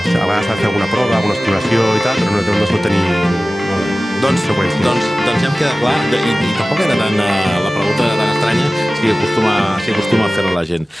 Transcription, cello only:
X:1
M:6/8
L:1/8
Q:3/8=113
K:Gdor
V:1 name="Cello" clef=bass
G,,6 | C,6 | F,,6 | G,,6 |
D,,6 | D,,6 | C,,6 | D,,6- |
D,,6 | G,,6 |]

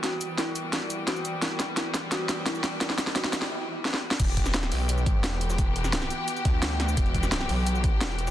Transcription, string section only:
X:1
M:4/4
L:1/8
Q:1/4=173
K:Em
V:1 name="String section"
[E,G,B,F]8- | [E,G,B,F]8- | [E,G,B,F]8 | [E,B,FG]8- |
[E,B,FG]8- | [E,B,FG]8 |]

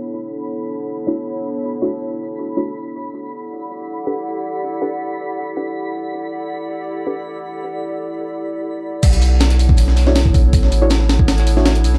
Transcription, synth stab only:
X:1
M:4/4
L:1/16
Q:1/4=160
K:Bm
V:1 name="Synth stab"
z8 z3 [A,DEFc] z4 | z3 [A,DEFc] z6 z [A,DEFc]2 z3 | z8 z3 [DGABf] z4 | z3 [DGABf] z6 z [DGABf]2 z3 |
z8 z3 [DGABf] z4 | z16 | z8 z3 [A,DEFc] z4 | z3 [A,DEFc] z6 z [A,DEFc]2 z3 |]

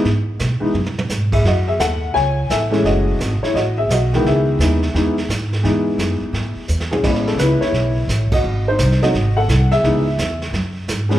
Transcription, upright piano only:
X:1
M:4/4
L:1/8
Q:"Swing" 1/4=172
K:C#m
V:1 name="Upright piano"
z6 z [Ge] | [Fd] [Ge] [Af]2 [cg]2 [Ae]2 | [Fd]3 [Ec] [Fd] [Ge] [Fd]2 | [Ge]6 z2 |
z6 z [CG]- | [CG] [CA] [EB] [Ec]4 [Fd]- | [Fd] [D^B]2 [Fd]2 [Af]2 [Ge]- | [Ge]3 z4 z |]
V:2 name="Upright piano" clef=bass
z3 [E,G,B,D] z4 | z6 z [E,G,A,C]- | [E,G,A,C]2 z4 z [D,E,G,B,]- | [D,E,G,B,]2 [E,G,B,D] z [E,G,B,D] z3 |
[E,G,B,D]4- [E,G,B,D] z3 | [E,G,B,C]4- [E,G,B,C] z3 | z3 [F,A,^B,D] z4 | [E,G,B,D] z6 [^E,G,B,C] |]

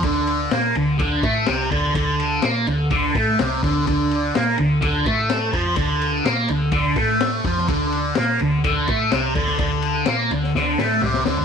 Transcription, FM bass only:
X:1
M:4/4
L:1/8
Q:1/4=126
K:Dm
V:1 name="FM bass" clef=bass
D,,2 B,, D,, D,, A,, C,, D,, | D,,2 B,, D,, D,, A,, C,, D,, | D,,2 B,, D,, D,, A,,2 F,, | D,,2 B,, D,, D,, A,,2 F,, |
D,,2 B,, D,, D,, A,, C,, D,, | D,,2 B,, D,, D,, A,, C,, D,, |]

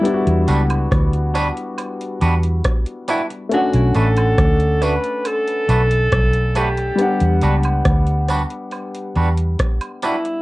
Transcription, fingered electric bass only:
X:1
M:4/4
L:1/16
Q:1/4=69
K:Edor
V:1 name="Fingered electric bass" clef=bass
z E,, C,,2 D,,3 z3 E,,2 z4 | z B,,, A,,,2 D,,3 z3 B,,,2 B,,,4 | z E,, C,,2 D,,3 z3 E,,2 z4 |]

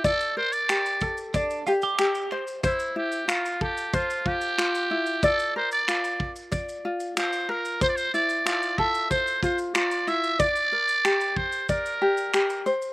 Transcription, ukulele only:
X:1
M:4/4
L:1/8
Q:1/4=93
K:Gdor
V:1 name="Ukulele"
d B G A d G G c | c E F A c F F E | d B F2 d F F B | c E F A c F F E |
d B G2 d G G c |]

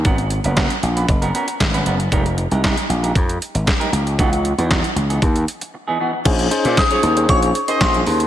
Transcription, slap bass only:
X:1
M:4/4
L:1/16
Q:1/4=116
K:Dblyd
V:1 name="Slap bass" clef=bass
A,,,3 _G,,,2 z B,,,2 G,,,2 z2 A,,,2 G,,,2 | F,,,3 C,,2 z B,,,2 F,,2 z A,,, z2 D,,2 | D,,3 _F,,2 z D,,2 E,,2 z6 | B,,,2 z B,, z2 E,,2 B,,,2 z2 B,,,2 E,,2 |]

